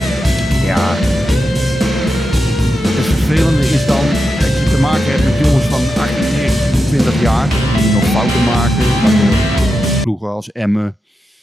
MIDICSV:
0, 0, Header, 1, 5, 480
1, 0, Start_track
1, 0, Tempo, 518135
1, 1197, Time_signature, 4, 2, 24, 8
1, 9304, End_track
2, 0, Start_track
2, 0, Title_t, "Lead electric guitar"
2, 0, Program_c, 0, 29
2, 0, Note_on_c, 0, 76, 97
2, 193, Note_off_c, 0, 76, 0
2, 226, Note_on_c, 0, 76, 92
2, 693, Note_off_c, 0, 76, 0
2, 696, Note_on_c, 0, 74, 89
2, 1187, Note_on_c, 0, 72, 91
2, 1202, Note_off_c, 0, 74, 0
2, 1920, Note_off_c, 0, 72, 0
2, 1924, Note_on_c, 0, 70, 65
2, 2535, Note_off_c, 0, 70, 0
2, 2535, Note_on_c, 0, 69, 65
2, 2845, Note_off_c, 0, 69, 0
2, 3120, Note_on_c, 0, 72, 82
2, 3454, Note_on_c, 0, 74, 86
2, 3490, Note_off_c, 0, 72, 0
2, 3820, Note_off_c, 0, 74, 0
2, 3824, Note_on_c, 0, 76, 93
2, 4061, Note_on_c, 0, 72, 93
2, 4079, Note_off_c, 0, 76, 0
2, 4521, Note_off_c, 0, 72, 0
2, 4533, Note_on_c, 0, 72, 76
2, 4784, Note_on_c, 0, 74, 78
2, 4793, Note_off_c, 0, 72, 0
2, 6193, Note_off_c, 0, 74, 0
2, 7183, Note_on_c, 0, 76, 84
2, 7412, Note_off_c, 0, 76, 0
2, 7428, Note_on_c, 0, 79, 96
2, 7893, Note_off_c, 0, 79, 0
2, 7905, Note_on_c, 0, 79, 91
2, 8376, Note_on_c, 0, 76, 89
2, 8403, Note_off_c, 0, 79, 0
2, 8858, Note_off_c, 0, 76, 0
2, 8862, Note_on_c, 0, 74, 90
2, 9304, Note_off_c, 0, 74, 0
2, 9304, End_track
3, 0, Start_track
3, 0, Title_t, "Overdriven electric guitar"
3, 0, Program_c, 1, 29
3, 6962, Note_on_c, 1, 48, 80
3, 6969, Note_on_c, 1, 55, 89
3, 6973, Note_on_c, 1, 60, 88
3, 7185, Note_off_c, 1, 48, 0
3, 7188, Note_off_c, 1, 55, 0
3, 7190, Note_off_c, 1, 60, 0
3, 7203, Note_on_c, 1, 48, 62
3, 7212, Note_on_c, 1, 55, 76
3, 7416, Note_off_c, 1, 48, 0
3, 7420, Note_off_c, 1, 55, 0
3, 7445, Note_on_c, 1, 48, 70
3, 7447, Note_on_c, 1, 55, 74
3, 7656, Note_off_c, 1, 48, 0
3, 7657, Note_off_c, 1, 55, 0
3, 7677, Note_on_c, 1, 48, 89
3, 7684, Note_on_c, 1, 55, 85
3, 7693, Note_on_c, 1, 60, 88
3, 7902, Note_off_c, 1, 48, 0
3, 7905, Note_off_c, 1, 55, 0
3, 7910, Note_off_c, 1, 60, 0
3, 7921, Note_on_c, 1, 48, 64
3, 7923, Note_on_c, 1, 55, 72
3, 8134, Note_off_c, 1, 48, 0
3, 8135, Note_off_c, 1, 55, 0
3, 8155, Note_on_c, 1, 48, 83
3, 8162, Note_on_c, 1, 55, 83
3, 8165, Note_on_c, 1, 60, 90
3, 8380, Note_off_c, 1, 48, 0
3, 8384, Note_off_c, 1, 55, 0
3, 8385, Note_off_c, 1, 60, 0
3, 8394, Note_on_c, 1, 48, 70
3, 8398, Note_on_c, 1, 55, 82
3, 8609, Note_off_c, 1, 48, 0
3, 8612, Note_off_c, 1, 55, 0
3, 8640, Note_on_c, 1, 48, 76
3, 8645, Note_on_c, 1, 55, 87
3, 8650, Note_on_c, 1, 60, 89
3, 8862, Note_off_c, 1, 48, 0
3, 8864, Note_off_c, 1, 55, 0
3, 8867, Note_off_c, 1, 60, 0
3, 8873, Note_on_c, 1, 48, 67
3, 8878, Note_on_c, 1, 55, 78
3, 9088, Note_off_c, 1, 48, 0
3, 9091, Note_off_c, 1, 55, 0
3, 9114, Note_on_c, 1, 48, 65
3, 9118, Note_on_c, 1, 55, 70
3, 9304, Note_off_c, 1, 48, 0
3, 9304, Note_off_c, 1, 55, 0
3, 9304, End_track
4, 0, Start_track
4, 0, Title_t, "Picked electric bass"
4, 0, Program_c, 2, 34
4, 0, Note_on_c, 2, 36, 82
4, 148, Note_off_c, 2, 36, 0
4, 233, Note_on_c, 2, 36, 90
4, 394, Note_off_c, 2, 36, 0
4, 470, Note_on_c, 2, 48, 80
4, 632, Note_off_c, 2, 48, 0
4, 705, Note_on_c, 2, 41, 76
4, 869, Note_off_c, 2, 41, 0
4, 956, Note_on_c, 2, 31, 79
4, 1116, Note_off_c, 2, 31, 0
4, 1192, Note_on_c, 2, 36, 83
4, 1353, Note_off_c, 2, 36, 0
4, 1440, Note_on_c, 2, 36, 82
4, 1599, Note_off_c, 2, 36, 0
4, 1684, Note_on_c, 2, 36, 85
4, 1842, Note_off_c, 2, 36, 0
4, 1917, Note_on_c, 2, 36, 82
4, 2077, Note_off_c, 2, 36, 0
4, 2157, Note_on_c, 2, 34, 91
4, 2318, Note_off_c, 2, 34, 0
4, 2400, Note_on_c, 2, 46, 85
4, 2559, Note_off_c, 2, 46, 0
4, 2640, Note_on_c, 2, 30, 81
4, 2799, Note_off_c, 2, 30, 0
4, 2878, Note_on_c, 2, 37, 86
4, 3038, Note_off_c, 2, 37, 0
4, 3117, Note_on_c, 2, 36, 90
4, 3277, Note_off_c, 2, 36, 0
4, 3345, Note_on_c, 2, 36, 81
4, 3509, Note_off_c, 2, 36, 0
4, 3599, Note_on_c, 2, 36, 82
4, 3759, Note_off_c, 2, 36, 0
4, 3831, Note_on_c, 2, 36, 86
4, 3993, Note_off_c, 2, 36, 0
4, 4080, Note_on_c, 2, 36, 90
4, 4239, Note_off_c, 2, 36, 0
4, 4323, Note_on_c, 2, 48, 85
4, 4482, Note_off_c, 2, 48, 0
4, 4565, Note_on_c, 2, 41, 82
4, 4723, Note_off_c, 2, 41, 0
4, 4798, Note_on_c, 2, 31, 84
4, 4958, Note_off_c, 2, 31, 0
4, 5040, Note_on_c, 2, 36, 87
4, 5199, Note_off_c, 2, 36, 0
4, 5277, Note_on_c, 2, 36, 84
4, 5437, Note_off_c, 2, 36, 0
4, 5516, Note_on_c, 2, 36, 82
4, 5677, Note_off_c, 2, 36, 0
4, 5752, Note_on_c, 2, 36, 82
4, 5914, Note_off_c, 2, 36, 0
4, 5999, Note_on_c, 2, 36, 88
4, 6159, Note_off_c, 2, 36, 0
4, 6242, Note_on_c, 2, 48, 78
4, 6400, Note_off_c, 2, 48, 0
4, 6483, Note_on_c, 2, 39, 73
4, 6641, Note_off_c, 2, 39, 0
4, 6714, Note_on_c, 2, 38, 78
4, 6875, Note_off_c, 2, 38, 0
4, 6955, Note_on_c, 2, 36, 84
4, 7115, Note_off_c, 2, 36, 0
4, 7187, Note_on_c, 2, 36, 83
4, 7350, Note_off_c, 2, 36, 0
4, 7429, Note_on_c, 2, 36, 88
4, 7591, Note_off_c, 2, 36, 0
4, 7671, Note_on_c, 2, 36, 80
4, 7832, Note_off_c, 2, 36, 0
4, 7911, Note_on_c, 2, 36, 90
4, 8072, Note_off_c, 2, 36, 0
4, 8155, Note_on_c, 2, 48, 87
4, 8315, Note_off_c, 2, 48, 0
4, 8398, Note_on_c, 2, 41, 81
4, 8556, Note_off_c, 2, 41, 0
4, 8634, Note_on_c, 2, 31, 75
4, 8794, Note_off_c, 2, 31, 0
4, 8874, Note_on_c, 2, 36, 89
4, 9033, Note_off_c, 2, 36, 0
4, 9107, Note_on_c, 2, 36, 77
4, 9268, Note_off_c, 2, 36, 0
4, 9304, End_track
5, 0, Start_track
5, 0, Title_t, "Drums"
5, 231, Note_on_c, 9, 36, 81
5, 231, Note_on_c, 9, 42, 80
5, 323, Note_off_c, 9, 42, 0
5, 324, Note_off_c, 9, 36, 0
5, 470, Note_on_c, 9, 42, 55
5, 472, Note_on_c, 9, 36, 75
5, 563, Note_off_c, 9, 42, 0
5, 564, Note_off_c, 9, 36, 0
5, 710, Note_on_c, 9, 42, 89
5, 711, Note_on_c, 9, 38, 113
5, 803, Note_off_c, 9, 42, 0
5, 804, Note_off_c, 9, 38, 0
5, 953, Note_on_c, 9, 36, 79
5, 957, Note_on_c, 9, 42, 58
5, 1046, Note_off_c, 9, 36, 0
5, 1050, Note_off_c, 9, 42, 0
5, 1194, Note_on_c, 9, 36, 108
5, 1195, Note_on_c, 9, 42, 80
5, 1286, Note_off_c, 9, 36, 0
5, 1288, Note_off_c, 9, 42, 0
5, 1437, Note_on_c, 9, 42, 59
5, 1529, Note_off_c, 9, 42, 0
5, 1673, Note_on_c, 9, 42, 77
5, 1674, Note_on_c, 9, 38, 108
5, 1765, Note_off_c, 9, 42, 0
5, 1766, Note_off_c, 9, 38, 0
5, 1917, Note_on_c, 9, 42, 54
5, 2010, Note_off_c, 9, 42, 0
5, 2158, Note_on_c, 9, 36, 75
5, 2160, Note_on_c, 9, 42, 75
5, 2251, Note_off_c, 9, 36, 0
5, 2253, Note_off_c, 9, 42, 0
5, 2398, Note_on_c, 9, 36, 82
5, 2400, Note_on_c, 9, 42, 52
5, 2490, Note_off_c, 9, 36, 0
5, 2492, Note_off_c, 9, 42, 0
5, 2636, Note_on_c, 9, 42, 75
5, 2637, Note_on_c, 9, 38, 111
5, 2729, Note_off_c, 9, 42, 0
5, 2730, Note_off_c, 9, 38, 0
5, 2872, Note_on_c, 9, 42, 54
5, 2878, Note_on_c, 9, 36, 81
5, 2965, Note_off_c, 9, 42, 0
5, 2971, Note_off_c, 9, 36, 0
5, 3120, Note_on_c, 9, 36, 113
5, 3120, Note_on_c, 9, 42, 76
5, 3213, Note_off_c, 9, 36, 0
5, 3213, Note_off_c, 9, 42, 0
5, 3357, Note_on_c, 9, 42, 64
5, 3450, Note_off_c, 9, 42, 0
5, 3599, Note_on_c, 9, 42, 80
5, 3600, Note_on_c, 9, 38, 104
5, 3692, Note_off_c, 9, 42, 0
5, 3693, Note_off_c, 9, 38, 0
5, 3840, Note_on_c, 9, 42, 60
5, 3933, Note_off_c, 9, 42, 0
5, 4080, Note_on_c, 9, 42, 81
5, 4082, Note_on_c, 9, 36, 80
5, 4173, Note_off_c, 9, 42, 0
5, 4174, Note_off_c, 9, 36, 0
5, 4323, Note_on_c, 9, 36, 79
5, 4325, Note_on_c, 9, 42, 55
5, 4416, Note_off_c, 9, 36, 0
5, 4418, Note_off_c, 9, 42, 0
5, 4567, Note_on_c, 9, 42, 78
5, 4568, Note_on_c, 9, 38, 108
5, 4659, Note_off_c, 9, 42, 0
5, 4660, Note_off_c, 9, 38, 0
5, 4800, Note_on_c, 9, 42, 58
5, 4802, Note_on_c, 9, 36, 84
5, 4893, Note_off_c, 9, 42, 0
5, 4894, Note_off_c, 9, 36, 0
5, 5038, Note_on_c, 9, 42, 90
5, 5042, Note_on_c, 9, 36, 112
5, 5130, Note_off_c, 9, 42, 0
5, 5134, Note_off_c, 9, 36, 0
5, 5281, Note_on_c, 9, 42, 65
5, 5373, Note_off_c, 9, 42, 0
5, 5522, Note_on_c, 9, 42, 84
5, 5523, Note_on_c, 9, 38, 106
5, 5615, Note_off_c, 9, 42, 0
5, 5616, Note_off_c, 9, 38, 0
5, 5762, Note_on_c, 9, 42, 64
5, 5855, Note_off_c, 9, 42, 0
5, 6001, Note_on_c, 9, 36, 79
5, 6004, Note_on_c, 9, 42, 77
5, 6094, Note_off_c, 9, 36, 0
5, 6097, Note_off_c, 9, 42, 0
5, 6241, Note_on_c, 9, 36, 82
5, 6242, Note_on_c, 9, 42, 59
5, 6333, Note_off_c, 9, 36, 0
5, 6334, Note_off_c, 9, 42, 0
5, 6478, Note_on_c, 9, 42, 81
5, 6479, Note_on_c, 9, 38, 110
5, 6570, Note_off_c, 9, 42, 0
5, 6571, Note_off_c, 9, 38, 0
5, 6720, Note_on_c, 9, 36, 81
5, 6722, Note_on_c, 9, 42, 58
5, 6812, Note_off_c, 9, 36, 0
5, 6815, Note_off_c, 9, 42, 0
5, 6958, Note_on_c, 9, 36, 110
5, 6958, Note_on_c, 9, 42, 76
5, 7051, Note_off_c, 9, 36, 0
5, 7051, Note_off_c, 9, 42, 0
5, 7205, Note_on_c, 9, 42, 58
5, 7297, Note_off_c, 9, 42, 0
5, 7432, Note_on_c, 9, 42, 74
5, 7433, Note_on_c, 9, 38, 111
5, 7525, Note_off_c, 9, 42, 0
5, 7526, Note_off_c, 9, 38, 0
5, 7677, Note_on_c, 9, 42, 57
5, 7770, Note_off_c, 9, 42, 0
5, 7917, Note_on_c, 9, 36, 82
5, 7920, Note_on_c, 9, 42, 75
5, 8010, Note_off_c, 9, 36, 0
5, 8012, Note_off_c, 9, 42, 0
5, 8157, Note_on_c, 9, 36, 73
5, 8160, Note_on_c, 9, 42, 55
5, 8250, Note_off_c, 9, 36, 0
5, 8253, Note_off_c, 9, 42, 0
5, 8398, Note_on_c, 9, 42, 80
5, 8399, Note_on_c, 9, 38, 106
5, 8491, Note_off_c, 9, 42, 0
5, 8492, Note_off_c, 9, 38, 0
5, 8633, Note_on_c, 9, 42, 58
5, 8635, Note_on_c, 9, 36, 83
5, 8726, Note_off_c, 9, 42, 0
5, 8728, Note_off_c, 9, 36, 0
5, 8870, Note_on_c, 9, 42, 88
5, 8873, Note_on_c, 9, 36, 114
5, 8963, Note_off_c, 9, 42, 0
5, 8965, Note_off_c, 9, 36, 0
5, 9107, Note_on_c, 9, 42, 64
5, 9199, Note_off_c, 9, 42, 0
5, 9304, End_track
0, 0, End_of_file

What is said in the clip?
ja, het, het, het, het vervelende is dan dat je te maken hebt met jongens van 18, 19, 20 jaar, die nog fouten maken, waardoor eh, ploegen als Emmen,